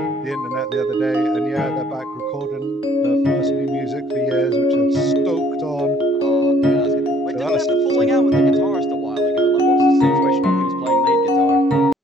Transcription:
Already playing: G#5
0.31 C6
0.51 C5
0.72 G#4
0.93 D#4
1.14 D#4 F5
1.35 G#4
1.56 D#3 G#5
1.99 C6
2.20 C5
2.41 G#4
2.62 D#4
2.83 C#4 C#5
3.04 C#4
3.25 C#3 F4 D#5
3.47 G#4
3.68 F5
4.10 G#4 D#5
4.31 F4
4.52 C#4 C#5
4.74 C#4
4.95 C#3 F4 D#5
5.16 G#4
5.37 F5
5.79 G#4 D#5
6.01 F4
6.21 C#4 C#5
6.43 C#4
6.63 C#3 F4 D#5
6.85 G#4
7.06 F5
7.47 G#4 D#5
7.69 F4
7.90 C#4 C#5
8.11 C#4
8.32 C#3 F4 D#5
8.53 G#4
8.74 F5
9.17 G#4 D#5
9.38 F4
9.59 C#4 F#5
9.80 C#4
10.01 C#3 A#4 A#5
10.22 C5
10.44 F#3 C6
10.86 C5 A#5
11.07 A#4
11.28 C#4 F#5
11.49 C#4
11.71 C#3 A#4 A#5

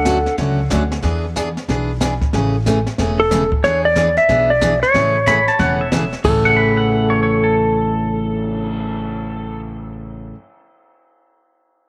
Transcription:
Already playing: D2 D4 A4 F#5
0.05 D3 F#3 A3 C#4 F#4, kick, snare, hi-hat pedal
0.26 snare
0.38 C#2 D3 F#3 A3 C#4 F#4, brush sweep, kick, snare
0.70 D2 D3 F#3 A3 C#4 F#4, kick, snare, hi-hat pedal
0.92 snare
1.03 E2 E3 B3 D4 G#4, brush sweep, kick, snare
1.36 E3 B3 D4 G#4, kick, snare, hi-hat pedal
1.57 snare
1.68 B1 E3 B3 D4 G#4, brush sweep, kick, snare
2.00 E3 B3 D4 G#4, kick, snare, hi-hat pedal
2.21 kick, snare
2.33 A1 C#3 E3 A3 C#4 G#4, brush sweep, kick, snare
2.66 C#3 E3 A3 C#4 G#4, kick, snare, hi-hat pedal
2.86 snare
2.98 E1 C#3 E3 A3 C#4 G#4, brush sweep, kick, snare
3.20 A4
3.31 C#3 E3 A3 C#4 G#4, kick, snare, hi-hat pedal
3.52 kick
3.63 E2 E3 B3 D4 G#4 C#5, brush sweep, kick, snare
3.85 D5
3.96 E3 B3 D4 G#4, kick, snare, hi-hat pedal
4.17 E5, snare
4.29 B1 E3 B3 D4 G#4, brush sweep, kick, snare
4.50 D5
4.61 E3 B3 D4 G#4, kick, snare, hi-hat pedal
4.82 C#5, snare
4.94 A1 C#3 E3 A3 C#4 G#4, brush sweep, kick, snare
5.26 C#3 E3 A3 C#4 G#4 B5, kick, snare, hi-hat pedal
5.48 A5, snare
5.59 E1 C#3 E3 A3 C#4 G#4 F#5, brush sweep, kick, snare
5.81 E5
5.92 C#3 E3 A3 C#4 G#4, kick, snare, hi-hat pedal
6.13 snare
6.24 A1 A2 C#3 E3 A3 C#4 A4, kick, crash
6.45 F#5, cymbal swell
6.56 B5
6.77 F#5
7.10 C#5
7.23 C#5
7.44 A4

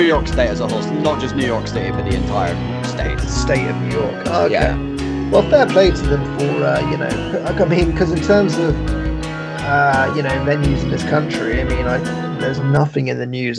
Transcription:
Already playing: E3 F#3 G#3 D#4 B4
0.15 D#2, kick
0.31 B3, kick, ride, maracas
0.51 E3
0.68 G#3, ride, maracas
0.74 E4
0.88 F#4
1.03 F#1 D#4, ride
1.08 G#4
1.38 G#1 G#3 C#5, snare, maracas
1.61 B4
1.72 B1 B3, mid tom
1.80 A4
1.94 floor tom
2.09 B1 B2 D#3, kick, crash, ride, maracas
2.13 B3 C#4 G#4
2.30 A4, snare
2.47 F#3 B4, ride, maracas
2.65 B2
2.82 D#4, snare, ride, maracas
3.01 G#1, kick
3.17 C#4, kick, ride, maracas
3.36 B2, kick
3.53 F#3, ride, maracas
3.88 G#1 D#4 C#5, ride, maracas
4.25 F#2 F#3, snare, ride, maracas
4.52 A4
4.60 C#2 C#3, kick, ride, maracas
4.75 G#4
4.98 C#2 C#3 F#4, ride, maracas
5.22 E4
5.33 E3, ride, maracas
5.46 F#4
5.52 C#3
5.66 E3 C#4 D#4 G#4, snare, ride, maracas
5.86 B1, kick
5.92 A4
6.04 G#3, kick, ride, maracas
6.18 B4
6.22 C#3
6.39 E3 C#5, ride, maracas
6.64 D#5
6.74 B1 D#4, ride, maracas
7.10 G#1 E3, snare, ride, maracas
7.46 C#2 E3 G#3 C#4 D#4, ride, maracas
7.81 D#2 D#3, kick, ride, maracas
8.16 D#3 B3 C#4, ride, maracas
8.21 C#5
8.36 D#3 B4
8.51 A4 B4, snare, ride, maracas
8.70 G#1 B4, kick
8.86 D#4 C#5, kick, ride, maracas
9.05 D#3, kick
9.21 C#4 B4, ride, maracas
9.39 C#5
9.55 B4 D#5, ride, maracas
9.60 G#1
9.91 F#2 C#4 C#5, snare, ride, maracas
10.09 B4, snare
10.26 D#4 C#5, ride, maracas
10.30 D#2
10.61 E2 E3 F#3 G#3 D#4 B4, kick, ride, maracas
10.80 C#5
10.99 B3 D#5, ride, maracas
11.17 E3
11.33 B4 E5, snare, ride, maracas
11.53 D#2 A4, kick
11.68 D#4 B4, kick, ride, maracas
11.87 E3, snare
12.04 B3, snare, maracas
12.23 A4
12.39 D#2 G#4 B4, high tom, maracas
12.57 high tom

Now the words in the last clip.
York State as a whole, not just New York City, but the entire state, the state of New York. Okay, yeah. well, fair play to them for uh, you know, I mean, because in terms of uh, you know, venues in this country, I mean, I there's nothing in the news